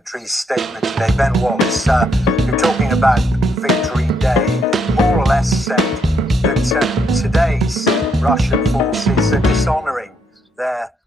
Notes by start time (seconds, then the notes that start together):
0.57 snare
0.83 snare
0.97 mid tom
1.09 B1, kick, closed hi-hat, muted conga
1.23 muted clean electric guitar stroke
1.34 F#3, closed hi-hat, muted conga
1.50 A3
1.59 F#3 B3 D#4 A4 C#5, snare, clap, closed hi-hat, high conga
1.76 muted fingered electric bass stroke
1.86 D#2, muted clean electric guitar stroke, kick, closed hi-hat
2.00 A3, low conga
2.12 B1, muted clean electric guitar stroke, kick, closed hi-hat, muted conga
2.27 F#3 B3 D#4 A4 C#5
2.38 B2 A3, kick, closed hi-hat
2.53 B3 D#4 A4 C#5
2.64 muted clean electric guitar stroke, snare, clap, closed hi-hat, high conga
2.79 B1 A3
2.91 A1 B3, closed hi-hat, high conga
3.05 A#1
3.17 B1, kick, closed hi-hat, muted conga
3.32 muted clean electric guitar stroke
3.42 F#3, closed hi-hat, muted conga
3.57 A3
3.69 F#3 B3 D#4 A4 D#5, snare, clap, closed hi-hat, high conga
3.84 muted fingered electric bass stroke
3.95 D#2, muted clean electric guitar stroke, closed hi-hat
4.09 A3, low conga
4.21 B1, muted clean electric guitar stroke, kick, closed hi-hat, muted conga
4.36 F#3 B3 D#4 A4 C#5
4.47 B2 A3, closed hi-hat
4.62 B3 D#4 A4 D#5
4.74 snare, clap, closed hi-hat, high conga
4.88 B1 A3
4.99 A1 B3 D#4 A4 C#5, muted clean electric guitar stroke, kick, closed hi-hat, high conga
5.14 A#1 F#3
5.26 B1, kick, closed hi-hat, muted conga
5.41 muted clean electric guitar stroke
5.52 F#3, closed hi-hat, muted conga
5.67 A3
5.78 F#3 B3 D#4 A4 C#5, snare, clap, closed hi-hat, high conga
5.92 muted fingered electric bass stroke
6.04 D#2, muted clean electric guitar stroke, kick, closed hi-hat
6.18 A3, low conga
6.30 B1, muted clean electric guitar stroke, kick, closed hi-hat, muted conga
6.44 F#3 B3 D#4 A4 C#5
6.56 B2 A3, kick, closed hi-hat
6.71 B3 D#4 A4 C#5
6.82 muted clean electric guitar stroke, snare, clap, closed hi-hat, high conga
6.97 B1 A3
7.08 A1 B3, closed hi-hat, high conga
7.23 A#1
7.34 B1, kick, closed hi-hat, muted conga
7.50 muted clean electric guitar stroke
7.61 F#3, closed hi-hat, muted conga
7.76 A3
7.87 A3 B3 D#4 A4 D#5, snare, clap, closed hi-hat, high conga
8.02 muted fingered electric bass stroke
8.13 D#2, muted clean electric guitar stroke, closed hi-hat
8.27 B3, low conga
8.39 B1, muted clean electric guitar stroke, kick, closed hi-hat
8.53 A3 B3 D#4 A4 C#5
8.66 B2 A3, kick, closed hi-hat
8.80 B3 D#4 A4 D#5
8.92 snare, high conga
9.06 B1 F#3, high tom
9.17 A1 B3 D#4 A4 C#5, muted clean electric guitar stroke, mid tom, high conga
9.33 A#1 F#3, floor tom
9.44 B1 F#3 A3 D#4 F#4 C#5, kick, crash, muted conga